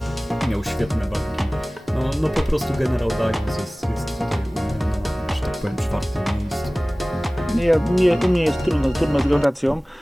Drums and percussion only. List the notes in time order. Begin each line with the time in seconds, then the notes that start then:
0.06 closed hi-hat, tambourine, high conga
0.17 open hi-hat, tambourine
0.30 closed hi-hat, tambourine
0.41 kick, clap, closed hi-hat, tambourine, high conga
0.55 closed hi-hat, tambourine
0.66 open hi-hat, tambourine
0.79 closed hi-hat, tambourine, high conga
0.90 kick, closed hi-hat, tambourine
1.03 closed hi-hat, tambourine
1.14 kick, cross-stick, open hi-hat, tambourine, high conga
1.28 tambourine
1.39 kick, clap, closed hi-hat, tambourine
1.52 closed hi-hat, tambourine, high conga
1.63 open hi-hat, tambourine
1.76 cross-stick, tambourine
1.87 kick, closed hi-hat, tambourine
2.01 closed hi-hat, tambourine, high conga
2.12 kick, open hi-hat, tambourine
2.25 closed hi-hat, tambourine
2.36 kick, clap, closed hi-hat, tambourine, high conga
2.50 closed hi-hat, tambourine
2.61 open hi-hat, tambourine
2.74 closed hi-hat, tambourine, high conga
2.84 kick, closed hi-hat, tambourine
2.99 closed hi-hat, tambourine
3.10 open hi-hat, tambourine, high conga
3.22 tambourine
3.34 kick, clap, closed hi-hat, tambourine
3.47 cross-stick, closed hi-hat, tambourine, high conga
3.59 open hi-hat, tambourine
3.71 tambourine
3.83 kick, closed hi-hat, tambourine
3.96 closed hi-hat, tambourine, high conga
4.08 open hi-hat, tambourine
4.20 closed hi-hat, tambourine
4.32 kick, clap, closed hi-hat, tambourine, high conga
4.45 closed hi-hat, tambourine
4.56 open hi-hat, tambourine
4.69 closed hi-hat, tambourine, high conga
4.80 kick, closed hi-hat, tambourine
4.94 closed hi-hat, tambourine
5.05 kick, cross-stick, open hi-hat, tambourine, high conga
5.18 tambourine
5.29 kick, clap, closed hi-hat, tambourine
5.42 closed hi-hat, tambourine, high conga
5.54 open hi-hat, tambourine
5.67 cross-stick, tambourine
5.78 kick, closed hi-hat, tambourine
5.91 closed hi-hat, tambourine, high conga
6.03 kick, open hi-hat, tambourine
6.15 closed hi-hat, tambourine
6.27 kick, clap, closed hi-hat, tambourine, high conga
6.40 closed hi-hat, tambourine
6.51 open hi-hat, tambourine
6.64 closed hi-hat, tambourine, high conga
6.75 kick, closed hi-hat, tambourine
6.88 closed hi-hat, tambourine
7.00 open hi-hat, tambourine, high conga
7.13 tambourine
7.24 kick, clap, closed hi-hat, tambourine
7.37 cross-stick, closed hi-hat, tambourine, high conga
7.49 open hi-hat, tambourine
7.62 closed hi-hat, tambourine
7.73 kick, closed hi-hat, tambourine
7.86 closed hi-hat, tambourine, high conga
7.97 open hi-hat, tambourine
8.10 closed hi-hat, tambourine
8.22 kick, clap, closed hi-hat, tambourine, high conga
8.35 closed hi-hat, tambourine
8.46 open hi-hat, tambourine
8.59 closed hi-hat, tambourine, high conga
8.71 kick, closed hi-hat, tambourine
8.84 closed hi-hat, tambourine
8.95 kick, cross-stick, open hi-hat, tambourine, high conga
9.09 tambourine
9.19 kick, clap, closed hi-hat, tambourine
9.32 closed hi-hat, tambourine, high conga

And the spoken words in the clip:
Miał świetne walki. No, no po prostu Generał Daimos jest, jest tutaj u mnie na, że tak powiem, czwartym miejscu. Ja, mnie, u mnie jest trudno, trudno z gradacją,